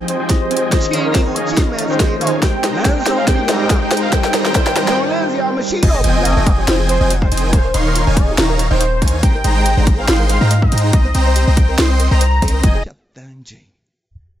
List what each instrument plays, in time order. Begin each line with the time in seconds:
Already playing: supersaw synth F3 C4 D#5 G5 G#5, tine electric piano F3 C4 G4 G#4 D#5, analog synth pad F3 G#3 D#4 G5, riser
0.08 soft synth lead C5, closed hi-hat
0.20 supersaw synth F3 C4 D#5 G5 G#5
0.29 tine electric piano F3 C4 G4 G#4 D#5, kick, snare, closed hi-hat
0.41 soft synth lead C5
0.51 supersaw synth F3 C4 D#5 G5 G#5, closed hi-hat
0.57 closed hi-hat
0.70 tine electric piano D#3 C#4 F4 G#4, supersaw synth D#3 D#4 C#5 F5 G#5, analog synth pad C#4 G#4, soft synth lead C5, kick, snare, closed hi-hat
0.74 tine electric piano D#5
0.93 supersaw synth D#3 D#4 C#5 F5 C6, closed hi-hat
1.05 soft synth lead A#4
1.15 kick, snare, closed hi-hat
1.26 supersaw synth D#3 D#4 C#5 F5 G#5
1.36 soft synth lead D#5, closed hi-hat
1.57 supersaw synth D#3 D#4 C#5 F5 A#5, kick, snare, closed hi-hat
1.79 closed hi-hat
1.88 tine electric piano D#3 C#4 F4 G#4 D#5, supersaw synth D#3 D#4 C#5 F5 G5, soft synth lead C5
2.00 kick, snare, closed hi-hat
2.21 supersaw synth D#3 D#4 C#5 F5 G#5, closed hi-hat
2.27 closed hi-hat
2.40 tine electric piano G#3 D#4 G4 A#4, analog synth pad G#3 C4 G4 A#4, supersaw synth G#3 D#4 C5 G5 A#5, soft synth lead G5, kick, snare, closed hi-hat
2.45 tine electric piano C5
2.63 supersaw synth G#3 D#4 C5 G5 A#5, snare, closed hi-hat
2.75 soft synth lead G5
2.85 kick, snare, closed hi-hat
2.96 supersaw synth G#3 D#4 C5 G5 A#5
3.06 snare, closed hi-hat
3.18 soft synth lead F5
3.25 tine electric piano G#3 D#4 G4 A#4, supersaw synth G#3 D#4 C5 G5 A#5, soft synth lead G5, kick, snare, closed hi-hat
3.29 tine electric piano C5
3.49 supersaw synth G#3 D#4 C5 G5 A#5, snare, closed hi-hat
3.60 soft synth lead G5
3.70 kick, snare, closed hi-hat
3.82 supersaw synth G#3 D#4 C5 G5 A#5
3.91 snare, closed hi-hat
3.97 closed hi-hat
4.03 soft synth lead F5
4.10 analog synth pad D#3 C4 A#4, tine electric piano G3 D#4 G4 A#4 C5, supersaw synth G3 D#4 C5 G5 A#5, soft synth lead G5, kick, snare, closed hi-hat
4.24 snare
4.34 supersaw synth G3 D#4 C5 G5 A#5, snare, closed hi-hat
4.45 soft synth lead G5, snare
4.53 tine electric piano G3 D#4 G4 A#4 C5, supersaw synth G3 D#4 C5 G5 A#5, soft synth lead G5, kick, snare, closed hi-hat
4.66 snare
4.76 supersaw synth G3 D#4 C5 G5 A#5, snare, closed hi-hat
4.88 soft synth lead G5, snare
5.83 808-style bass F1, supersaw synth F3 C4 D#5 G5 G#5, synth arpeggio sound D#4, soft synth lead D#5, digital synth lead G#5, kick, closed hi-hat, crash, impact
5.94 synth arpeggio sound G#4
6.04 808-style bass F1, supersaw synth F3 C4 D#5 G5 G#5, synth arpeggio sound D#5, digital synth lead G#5, closed hi-hat
6.15 soft synth lead D#5
6.25 synth arpeggio sound F4, closed hi-hat
6.37 808-style bass F1, supersaw synth F3 C4 D#5 G5 G#5, synth arpeggio sound C5, digital synth lead G#5
6.47 synth arpeggio sound D#4, kick, closed hi-hat
6.58 synth arpeggio sound G4, soft synth lead C5
6.68 808-style bass F1, supersaw synth F3 C4 D#5 G5 G#5, digital synth lead G#5, snare, closed hi-hat
6.79 synth arpeggio sound G#4
6.89 synth arpeggio sound C5, soft synth lead C5, closed hi-hat
7.00 808-style bass F1, supersaw synth F3 C4 D#5 G5 G#5, synth arpeggio sound D#5, digital synth lead G#5
7.10 synth arpeggio sound D#5, closed hi-hat
7.22 soft synth lead C5, kick
7.31 808-style bass F1, supersaw synth F3 C4 D#5 G5 G#5, synth arpeggio sound D#4, digital synth lead G#5, closed hi-hat
7.37 closed hi-hat
7.43 synth arpeggio sound D#4
7.53 808-style bass D#1, supersaw synth D#3 D#4 C#5 F5 G#5, synth arpeggio sound D#4, soft synth lead C5, digital synth lead G#5, kick, closed hi-hat
7.64 synth arpeggio sound A#4
7.74 808-style bass D#1, supersaw synth D#3 D#4 C#5 F5 C6, synth arpeggio sound D#5, digital synth lead C6, closed hi-hat
7.86 soft synth lead A#4
7.95 synth arpeggio sound F4, closed hi-hat
8.07 808-style bass D#1, supersaw synth D#3 D#4 C#5 F5 G#5, synth arpeggio sound C#5, digital synth lead G#5
8.17 synth arpeggio sound D#4, soft synth lead D#5, kick, closed hi-hat
8.28 synth arpeggio sound G#4
8.38 808-style bass D#1, supersaw synth D#3 D#4 C#5 F5 A#5, digital synth lead A#5, snare, closed hi-hat
8.50 synth arpeggio sound A#4
8.59 synth arpeggio sound C#5, closed hi-hat
8.71 808-style bass D#1, supersaw synth D#3 D#4 C#5 F5 G5, soft synth lead C5, synth arpeggio sound D#5, digital synth lead G5
8.81 synth arpeggio sound D#5, closed hi-hat
9.02 808-style bass D#2, supersaw synth D#3 D#4 C#5 F5 G#5, synth arpeggio sound D#4, digital synth lead G#5, kick, closed hi-hat
9.08 closed hi-hat
9.13 synth arpeggio sound D#4
9.23 808-style bass G#1, supersaw synth G#3 D#4 C5 G5 A#5, synth arpeggio sound D#4, soft synth lead G5, digital synth lead A#5, kick, closed hi-hat
9.35 synth arpeggio sound A#4
9.44 808-style bass G#1, supersaw synth G#3 D#4 C5 G5 A#5, synth arpeggio sound D#5, digital synth lead A#5, closed hi-hat
9.56 soft synth lead G5
9.66 synth arpeggio sound G4, closed hi-hat
9.77 808-style bass G#1, supersaw synth G#3 D#4 C5 G5 A#5, synth arpeggio sound C5, digital synth lead A#5
9.87 synth arpeggio sound D#4, kick, closed hi-hat
9.98 synth arpeggio sound G#4, soft synth lead F5
10.08 808-style bass G#1, supersaw synth G#3 D#4 C5 G5 C6, digital synth lead C6, snare, closed hi-hat
10.20 synth arpeggio sound A#4
10.29 synth arpeggio sound C5, soft synth lead F5, closed hi-hat
10.41 808-style bass G#2, supersaw synth G#3 D#4 C5 G5 A#5, synth arpeggio sound D#5, digital synth lead A#5
10.51 synth arpeggio sound D#5, closed hi-hat
10.62 soft synth lead D#5, kick
10.72 808-style bass G#2, supersaw synth G#3 D#4 C5 G5 A#5, synth arpeggio sound D#4, digital synth lead A#5, closed hi-hat
10.78 closed hi-hat
10.84 synth arpeggio sound D#4
10.93 808-style bass C2, supersaw synth C4 C5 D#5 G5 A#5, synth arpeggio sound D#4, soft synth lead D#5, digital synth lead A#5, kick, closed hi-hat
11.05 synth arpeggio sound C5
11.15 808-style bass C2, supersaw synth C4 C5 D#5 G5 A#5, synth arpeggio sound G5, digital synth lead A#5, closed hi-hat
11.26 soft synth lead C5
11.36 synth arpeggio sound G4, closed hi-hat
11.47 808-style bass C2, supersaw synth C4 C5 D#5 G5 A#5, synth arpeggio sound D#5, digital synth lead A#5
11.57 synth arpeggio sound D#4, soft synth lead G5, kick, closed hi-hat
11.69 synth arpeggio sound A#4
11.78 808-style bass C2, supersaw synth C4 C5 D#5 G5 C6, digital synth lead C6, snare, closed hi-hat
11.90 synth arpeggio sound C5
12.00 synth arpeggio sound A#4, closed hi-hat
12.11 808-style bass C2, supersaw synth C4 C5 D#5 G5 A#5, synth arpeggio sound G5, soft synth lead A#5, digital synth lead A#5
12.21 synth arpeggio sound C5, closed hi-hat
12.42 808-style bass C2, supersaw synth C4 C5 D#5 G5 A#5, synth arpeggio sound C5, digital synth lead A#5, kick, closed hi-hat
12.48 closed hi-hat
12.54 synth arpeggio sound A#4
12.63 808-style bass F1, supersaw synth F3 C4 D#5 G5 G#5, synth arpeggio sound D#4, soft synth lead D#5, digital synth lead G#5, kick, closed hi-hat
12.75 synth arpeggio sound G#4